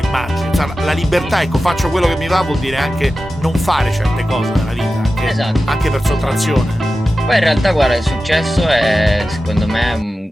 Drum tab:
HH |xxxx-xoxxxxx-xox|xxxx-xxxxxxx-xox|xxxx-xoxxxxx-xox|xxxx-xoxxxxx-xox|
SD |----o-------o---|----o-------o---|----o-------o---|----o-------o---|
BD |o---o---o---o-o-|o---o---o---o-o-|o---o---o---o-o-|o---o---o---o-o-|

HH |xxxx-xoxxxxx-xox|
SD |----o-------o---|
BD |o---o---o---o-o-|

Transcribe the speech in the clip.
immagine. Cioè, la, la libertà, sì. ecco, faccio quello che mi va, vuol dire anche non fare certe cose nella vita, anche, esatto, anche per sottrazione. Esatto. Poi in realtà, guarda, il successo è, secondo me, un